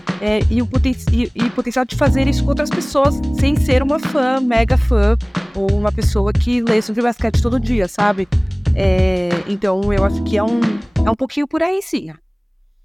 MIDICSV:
0, 0, Header, 1, 5, 480
1, 0, Start_track
1, 0, Key_signature, 5, "major"
1, 0, Tempo, 659341
1, 1503, Time_signature, 4, 2, 24, 8
1, 8109, End_track
2, 0, Start_track
2, 0, Title_t, "Tine electric piano"
2, 0, Program_c, 0, 4
2, 1511, Note_on_c, 0, 56, 92
2, 1512, Note_on_c, 0, 59, 91
2, 1513, Note_on_c, 0, 61, 90
2, 1515, Note_on_c, 0, 63, 99
2, 2066, Note_off_c, 0, 56, 0
2, 2067, Note_off_c, 0, 59, 0
2, 2067, Note_off_c, 0, 61, 0
2, 2068, Note_off_c, 0, 63, 0
2, 2215, Note_on_c, 0, 56, 88
2, 2216, Note_on_c, 0, 59, 82
2, 2217, Note_on_c, 0, 61, 81
2, 2219, Note_on_c, 0, 63, 107
2, 3333, Note_off_c, 0, 56, 0
2, 3333, Note_off_c, 0, 59, 0
2, 3334, Note_off_c, 0, 61, 0
2, 3335, Note_off_c, 0, 63, 0
2, 7263, Note_on_c, 0, 56, 95
2, 7265, Note_on_c, 0, 59, 91
2, 7266, Note_on_c, 0, 63, 91
2, 7267, Note_on_c, 0, 64, 98
2, 7823, Note_off_c, 0, 56, 0
2, 7823, Note_off_c, 0, 59, 0
2, 7824, Note_off_c, 0, 63, 0
2, 7824, Note_off_c, 0, 64, 0
2, 7992, Note_on_c, 0, 56, 91
2, 7993, Note_on_c, 0, 59, 91
2, 7995, Note_on_c, 0, 63, 83
2, 7996, Note_on_c, 0, 64, 97
2, 8109, Note_off_c, 0, 56, 0
2, 8109, Note_off_c, 0, 59, 0
2, 8109, Note_off_c, 0, 63, 0
2, 8109, Note_off_c, 0, 64, 0
2, 8109, End_track
3, 0, Start_track
3, 0, Title_t, "Upright bass"
3, 0, Program_c, 1, 32
3, 302, Note_on_c, 1, 42, 97
3, 497, Note_off_c, 1, 42, 0
3, 551, Note_on_c, 1, 40, 91
3, 742, Note_off_c, 1, 40, 0
3, 1399, Note_on_c, 1, 34, 82
3, 1485, Note_off_c, 1, 34, 0
3, 1505, Note_on_c, 1, 35, 108
3, 1806, Note_off_c, 1, 35, 0
3, 2221, Note_on_c, 1, 37, 96
3, 2417, Note_off_c, 1, 37, 0
3, 2471, Note_on_c, 1, 35, 89
3, 2662, Note_off_c, 1, 35, 0
3, 3319, Note_on_c, 1, 34, 84
3, 3405, Note_off_c, 1, 34, 0
3, 3425, Note_on_c, 1, 35, 100
3, 3726, Note_off_c, 1, 35, 0
3, 4142, Note_on_c, 1, 37, 94
3, 4337, Note_off_c, 1, 37, 0
3, 4391, Note_on_c, 1, 35, 93
3, 4582, Note_off_c, 1, 35, 0
3, 5238, Note_on_c, 1, 39, 88
3, 5325, Note_off_c, 1, 39, 0
3, 5346, Note_on_c, 1, 28, 107
3, 5646, Note_off_c, 1, 28, 0
3, 6062, Note_on_c, 1, 30, 98
3, 6257, Note_off_c, 1, 30, 0
3, 6310, Note_on_c, 1, 28, 98
3, 6502, Note_off_c, 1, 28, 0
3, 7158, Note_on_c, 1, 27, 86
3, 7245, Note_off_c, 1, 27, 0
3, 7265, Note_on_c, 1, 40, 100
3, 7565, Note_off_c, 1, 40, 0
3, 7981, Note_on_c, 1, 42, 98
3, 8109, Note_off_c, 1, 42, 0
3, 8109, End_track
4, 0, Start_track
4, 0, Title_t, "Muted upright bass strokes"
4, 199, Note_on_c, 9, 29, 49
4, 272, Note_off_c, 9, 29, 0
4, 2118, Note_on_c, 9, 29, 47
4, 2191, Note_off_c, 9, 29, 0
4, 4038, Note_on_c, 9, 29, 48
4, 4111, Note_off_c, 9, 29, 0
4, 5958, Note_on_c, 9, 29, 46
4, 6031, Note_off_c, 9, 29, 0
4, 7879, Note_on_c, 9, 29, 47
4, 7952, Note_off_c, 9, 29, 0
4, 8109, End_track
5, 0, Start_track
5, 0, Title_t, "Drums"
5, 57, Note_on_c, 9, 42, 94
5, 61, Note_on_c, 9, 39, 87
5, 65, Note_on_c, 9, 38, 110
5, 130, Note_off_c, 9, 42, 0
5, 134, Note_off_c, 9, 39, 0
5, 138, Note_off_c, 9, 38, 0
5, 195, Note_on_c, 9, 42, 35
5, 268, Note_off_c, 9, 42, 0
5, 299, Note_on_c, 9, 42, 94
5, 300, Note_on_c, 9, 36, 97
5, 372, Note_off_c, 9, 36, 0
5, 372, Note_off_c, 9, 42, 0
5, 435, Note_on_c, 9, 42, 58
5, 507, Note_off_c, 9, 42, 0
5, 540, Note_on_c, 9, 42, 77
5, 548, Note_on_c, 9, 36, 96
5, 613, Note_off_c, 9, 42, 0
5, 621, Note_off_c, 9, 36, 0
5, 676, Note_on_c, 9, 42, 35
5, 749, Note_off_c, 9, 42, 0
5, 782, Note_on_c, 9, 36, 102
5, 782, Note_on_c, 9, 42, 83
5, 855, Note_off_c, 9, 36, 0
5, 855, Note_off_c, 9, 42, 0
5, 913, Note_on_c, 9, 42, 53
5, 985, Note_off_c, 9, 42, 0
5, 1016, Note_on_c, 9, 42, 98
5, 1024, Note_on_c, 9, 39, 86
5, 1028, Note_on_c, 9, 38, 107
5, 1089, Note_off_c, 9, 42, 0
5, 1097, Note_off_c, 9, 39, 0
5, 1101, Note_off_c, 9, 38, 0
5, 1157, Note_on_c, 9, 42, 38
5, 1230, Note_off_c, 9, 42, 0
5, 1260, Note_on_c, 9, 42, 59
5, 1333, Note_off_c, 9, 42, 0
5, 1393, Note_on_c, 9, 42, 51
5, 1466, Note_off_c, 9, 42, 0
5, 1501, Note_on_c, 9, 42, 96
5, 1504, Note_on_c, 9, 36, 116
5, 1574, Note_off_c, 9, 42, 0
5, 1576, Note_off_c, 9, 36, 0
5, 1636, Note_on_c, 9, 42, 36
5, 1709, Note_off_c, 9, 42, 0
5, 1743, Note_on_c, 9, 42, 60
5, 1816, Note_off_c, 9, 42, 0
5, 1870, Note_on_c, 9, 42, 59
5, 1942, Note_off_c, 9, 42, 0
5, 1978, Note_on_c, 9, 42, 93
5, 1982, Note_on_c, 9, 39, 86
5, 1986, Note_on_c, 9, 38, 108
5, 2051, Note_off_c, 9, 42, 0
5, 2055, Note_off_c, 9, 39, 0
5, 2058, Note_off_c, 9, 38, 0
5, 2116, Note_on_c, 9, 42, 36
5, 2189, Note_off_c, 9, 42, 0
5, 2219, Note_on_c, 9, 42, 96
5, 2220, Note_on_c, 9, 36, 97
5, 2292, Note_off_c, 9, 36, 0
5, 2292, Note_off_c, 9, 42, 0
5, 2355, Note_on_c, 9, 42, 59
5, 2428, Note_off_c, 9, 42, 0
5, 2460, Note_on_c, 9, 42, 76
5, 2469, Note_on_c, 9, 36, 97
5, 2533, Note_off_c, 9, 42, 0
5, 2542, Note_off_c, 9, 36, 0
5, 2595, Note_on_c, 9, 36, 97
5, 2668, Note_off_c, 9, 36, 0
5, 2702, Note_on_c, 9, 36, 97
5, 2702, Note_on_c, 9, 42, 81
5, 2775, Note_off_c, 9, 36, 0
5, 2775, Note_off_c, 9, 42, 0
5, 2833, Note_on_c, 9, 42, 54
5, 2906, Note_off_c, 9, 42, 0
5, 2935, Note_on_c, 9, 42, 95
5, 2943, Note_on_c, 9, 39, 85
5, 2947, Note_on_c, 9, 38, 108
5, 3008, Note_off_c, 9, 42, 0
5, 3016, Note_off_c, 9, 39, 0
5, 3020, Note_off_c, 9, 38, 0
5, 3077, Note_on_c, 9, 42, 37
5, 3150, Note_off_c, 9, 42, 0
5, 3181, Note_on_c, 9, 42, 60
5, 3253, Note_off_c, 9, 42, 0
5, 3313, Note_on_c, 9, 42, 53
5, 3386, Note_off_c, 9, 42, 0
5, 3421, Note_on_c, 9, 42, 98
5, 3424, Note_on_c, 9, 36, 113
5, 3494, Note_off_c, 9, 42, 0
5, 3497, Note_off_c, 9, 36, 0
5, 3556, Note_on_c, 9, 42, 37
5, 3629, Note_off_c, 9, 42, 0
5, 3663, Note_on_c, 9, 42, 60
5, 3736, Note_off_c, 9, 42, 0
5, 3790, Note_on_c, 9, 42, 59
5, 3802, Note_on_c, 9, 38, 36
5, 3863, Note_off_c, 9, 42, 0
5, 3875, Note_off_c, 9, 38, 0
5, 3898, Note_on_c, 9, 42, 94
5, 3902, Note_on_c, 9, 39, 88
5, 3905, Note_on_c, 9, 38, 110
5, 3971, Note_off_c, 9, 42, 0
5, 3974, Note_off_c, 9, 39, 0
5, 3978, Note_off_c, 9, 38, 0
5, 4037, Note_on_c, 9, 42, 37
5, 4109, Note_off_c, 9, 42, 0
5, 4140, Note_on_c, 9, 36, 100
5, 4140, Note_on_c, 9, 42, 94
5, 4212, Note_off_c, 9, 42, 0
5, 4213, Note_off_c, 9, 36, 0
5, 4275, Note_on_c, 9, 42, 57
5, 4348, Note_off_c, 9, 42, 0
5, 4380, Note_on_c, 9, 42, 78
5, 4389, Note_on_c, 9, 36, 94
5, 4453, Note_off_c, 9, 42, 0
5, 4462, Note_off_c, 9, 36, 0
5, 4622, Note_on_c, 9, 36, 99
5, 4622, Note_on_c, 9, 42, 82
5, 4695, Note_off_c, 9, 36, 0
5, 4695, Note_off_c, 9, 42, 0
5, 4753, Note_on_c, 9, 42, 55
5, 4826, Note_off_c, 9, 42, 0
5, 4855, Note_on_c, 9, 42, 98
5, 4864, Note_on_c, 9, 39, 85
5, 4867, Note_on_c, 9, 38, 109
5, 4928, Note_off_c, 9, 42, 0
5, 4936, Note_off_c, 9, 39, 0
5, 4940, Note_off_c, 9, 38, 0
5, 4997, Note_on_c, 9, 42, 37
5, 5070, Note_off_c, 9, 42, 0
5, 5102, Note_on_c, 9, 42, 61
5, 5174, Note_off_c, 9, 42, 0
5, 5234, Note_on_c, 9, 42, 51
5, 5307, Note_off_c, 9, 42, 0
5, 5342, Note_on_c, 9, 42, 99
5, 5344, Note_on_c, 9, 36, 117
5, 5415, Note_off_c, 9, 42, 0
5, 5417, Note_off_c, 9, 36, 0
5, 5477, Note_on_c, 9, 42, 35
5, 5549, Note_off_c, 9, 42, 0
5, 5583, Note_on_c, 9, 42, 61
5, 5656, Note_off_c, 9, 42, 0
5, 5710, Note_on_c, 9, 42, 58
5, 5783, Note_off_c, 9, 42, 0
5, 5818, Note_on_c, 9, 42, 93
5, 5822, Note_on_c, 9, 39, 90
5, 5826, Note_on_c, 9, 38, 109
5, 5891, Note_off_c, 9, 42, 0
5, 5895, Note_off_c, 9, 39, 0
5, 5898, Note_off_c, 9, 38, 0
5, 5956, Note_on_c, 9, 42, 35
5, 6029, Note_off_c, 9, 42, 0
5, 6060, Note_on_c, 9, 36, 99
5, 6060, Note_on_c, 9, 42, 91
5, 6132, Note_off_c, 9, 36, 0
5, 6132, Note_off_c, 9, 42, 0
5, 6195, Note_on_c, 9, 42, 59
5, 6268, Note_off_c, 9, 42, 0
5, 6301, Note_on_c, 9, 42, 81
5, 6309, Note_on_c, 9, 36, 96
5, 6373, Note_off_c, 9, 42, 0
5, 6381, Note_off_c, 9, 36, 0
5, 6435, Note_on_c, 9, 36, 97
5, 6508, Note_off_c, 9, 36, 0
5, 6541, Note_on_c, 9, 42, 81
5, 6542, Note_on_c, 9, 36, 99
5, 6614, Note_off_c, 9, 36, 0
5, 6614, Note_off_c, 9, 42, 0
5, 6672, Note_on_c, 9, 42, 55
5, 6745, Note_off_c, 9, 42, 0
5, 6775, Note_on_c, 9, 42, 101
5, 6784, Note_on_c, 9, 39, 90
5, 6788, Note_on_c, 9, 38, 111
5, 6848, Note_off_c, 9, 42, 0
5, 6857, Note_off_c, 9, 39, 0
5, 6860, Note_off_c, 9, 38, 0
5, 6916, Note_on_c, 9, 42, 36
5, 6989, Note_off_c, 9, 42, 0
5, 7020, Note_on_c, 9, 42, 59
5, 7093, Note_off_c, 9, 42, 0
5, 7153, Note_on_c, 9, 42, 53
5, 7226, Note_off_c, 9, 42, 0
5, 7261, Note_on_c, 9, 42, 97
5, 7263, Note_on_c, 9, 36, 111
5, 7334, Note_off_c, 9, 42, 0
5, 7336, Note_off_c, 9, 36, 0
5, 7396, Note_on_c, 9, 42, 35
5, 7469, Note_off_c, 9, 42, 0
5, 7503, Note_on_c, 9, 42, 59
5, 7576, Note_off_c, 9, 42, 0
5, 7629, Note_on_c, 9, 42, 58
5, 7641, Note_on_c, 9, 38, 36
5, 7702, Note_off_c, 9, 42, 0
5, 7714, Note_off_c, 9, 38, 0
5, 7737, Note_on_c, 9, 42, 94
5, 7741, Note_on_c, 9, 39, 88
5, 7745, Note_on_c, 9, 38, 107
5, 7810, Note_off_c, 9, 42, 0
5, 7814, Note_off_c, 9, 39, 0
5, 7818, Note_off_c, 9, 38, 0
5, 7875, Note_on_c, 9, 42, 37
5, 7948, Note_off_c, 9, 42, 0
5, 7978, Note_on_c, 9, 42, 92
5, 7979, Note_on_c, 9, 36, 95
5, 8051, Note_off_c, 9, 42, 0
5, 8052, Note_off_c, 9, 36, 0
5, 8109, End_track
0, 0, End_of_file